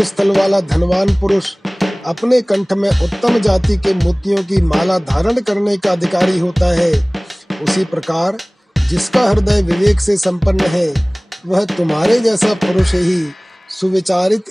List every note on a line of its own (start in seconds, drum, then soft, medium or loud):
0.19 snare soft
0.34 snare loud
0.34 closed hi-hat medium
0.71 kick loud
0.71 closed hi-hat medium
0.92 snare soft
1.08 kick loud
1.08 closed hi-hat medium
1.29 snare soft
1.45 closed hi-hat medium
1.65 snare soft
1.81 snare loud
1.81 closed hi-hat medium
2.17 closed hi-hat medium
2.54 closed hi-hat medium
2.91 kick loud
2.91 open hi-hat medium
3.12 snare soft
3.27 snare loud
3.27 closed hi-hat medium
3.47 kick medium
3.64 kick loud
3.64 closed hi-hat medium
3.85 snare medium
4.00 kick loud
4.00 closed hi-hat medium
4.37 closed hi-hat medium
4.56 kick loud
4.73 snare loud
4.73 closed hi-hat loud
5.10 kick medium
5.10 closed hi-hat medium
5.30 closed hi-hat soft
5.47 closed hi-hat medium
5.84 snare soft
5.84 closed hi-hat medium
6.04 snare soft
6.20 snare loud
6.20 closed hi-hat medium
6.56 kick loud
6.56 closed hi-hat medium
6.77 snare soft
6.93 kick loud
6.93 closed hi-hat medium
7.15 snare soft
7.30 closed hi-hat medium
7.50 snare soft
7.67 snare loud
7.67 closed hi-hat medium
8.03 closed hi-hat medium
8.39 closed hi-hat medium
8.76 kick loud
8.76 open hi-hat medium
8.97 snare soft
9.13 snare loud
9.13 closed hi-hat medium
9.33 kick loud
9.50 kick loud
9.50 closed hi-hat medium
9.71 snare medium
9.86 kick loud
9.86 closed hi-hat medium
10.23 closed hi-hat medium
10.42 kick loud
10.59 snare loud
10.59 closed hi-hat medium
10.96 kick medium
10.96 closed hi-hat medium
11.15 closed hi-hat soft
11.32 closed hi-hat medium
11.69 snare soft
11.69 closed hi-hat medium
11.89 snare soft
12.05 snare loud
12.05 closed hi-hat medium
12.41 snare loud
12.41 closed hi-hat medium
12.61 snare loud
12.61 closed hi-hat medium
12.79 kick loud
12.79 crash medium